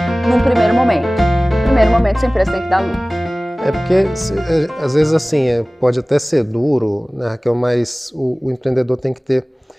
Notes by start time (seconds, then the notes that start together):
Already playing: F2
0.07 A#3 A#4 C5
0.23 A#3 A#4 C5
0.39 F2
0.55 F3 F4 F5
0.70 F3 F4 F5
1.03 A3 A4 C5
1.18 C2 F3 F4 F5
1.51 A3 A4 C5
1.66 A#1 A3 A4 C5
1.82 F3 F4 F5
1.98 A#1
2.15 C4 C5 C6
2.46 F2 F4 F5 F6
2.78 A#3 A#4 A#5
2.94 F2
3.10 F3 F4 F5
3.25 F3 F4 F5
3.58 A3 A4 A5
3.73 C2 F3 F4 F5
4.04 A3 A4 A5
4.21 A#1
4.37 F4 F5 F6
4.69 C4 C5 C6
5.01 A#2 F4 F5 F6
5.33 A#3 A#4 A#5
5.48 F2
5.65 F3 F4 F5
5.80 F3 F4 F5
6.12 A3 A4 A5
6.28 C2 F3 F4 F5
6.59 A3 A4 A5
6.75 F2
6.91 F4 F5 F6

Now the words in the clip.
num primeiro momento. Primeiro momento, sua empresa tem que dar lucro. É porque, se, é, às vezes, assim, é, pode até ser duro, né, Raquel, mas o, o empreendedor tem que ter